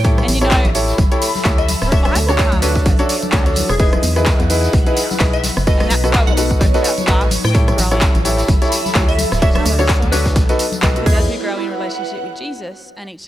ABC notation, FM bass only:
X:1
M:4/4
L:1/16
Q:"Swing 16ths" 1/4=128
K:Alyd
V:1 name="FM bass" clef=bass
A,,2 A,,,3 A,,,3 =G,,, z3 =D,,3 =D,,,- | =D,,,2 =D,,3 D,,3 A,,, z3 D,,3 E,,,- | E,,,2 E,,3 E,,3 B,,, z3 B,,,3 F,,,- | F,,,2 B,,,3 B,,,3 A,,, z3 A,,,3 A,,- |
A,,2 A,,,3 A,,,3 =G,,, z3 =D,,3 =D,,,- | =D,,,2 =D,,3 D,,3 B,,, z3 B,,,2 E,,2 | z16 |]